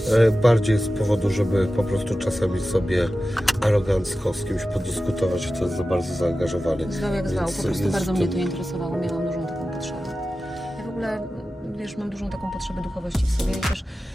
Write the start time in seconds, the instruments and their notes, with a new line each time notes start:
Already playing: analog synth pad G#2 B3 F#4 A#4 D#5, tine electric piano B3 D#4 F#4 A#4, ambient pad G#4 D#5
0.39 soft synth lead D#4
1.24 tine electric piano B3 D#4 F#4 A#4, analog synth pad G#4, soft synth lead A#4
1.49 soft synth lead C#5
1.74 soft synth lead D#5
2.13 soft synth lead C#5
2.49 soft synth lead C#5
3.12 soft synth lead A#4
4.36 soft synth lead D#5
4.96 analog synth pad C#3 E4, tine electric piano B3 E4 G#4 D#5, ambient pad C#4
5.22 soft synth lead C#5
5.46 soft synth lead E5
5.71 soft synth lead F#5
6.10 soft synth lead E5
6.45 soft synth lead E5
7.09 soft synth lead C#5
8.33 soft synth lead A#4
8.92 tine electric piano E4 G#4 B4 D#5, analog synth pad A#5
9.18 soft synth lead D#5
9.43 soft synth lead F#5
9.68 soft synth lead G#5
10.06 soft synth lead F#5
10.42 soft synth lead F#5
11.06 soft synth lead D#5
12.29 soft synth lead A#5
13.14 analog synth bass G#1, analog synth pad B3 F#4 D#5 A#5, kick, closed hi-hat, crash, cabasa
13.24 ambient pad D#5
13.29 cabasa
13.39 analog synth bass D#1, tine electric piano B3 D#4 F#4 A#4, open hi-hat, cabasa
13.53 closed hi-hat, high bongo, high conga, cabasa
13.64 kick, clap, closed hi-hat, cabasa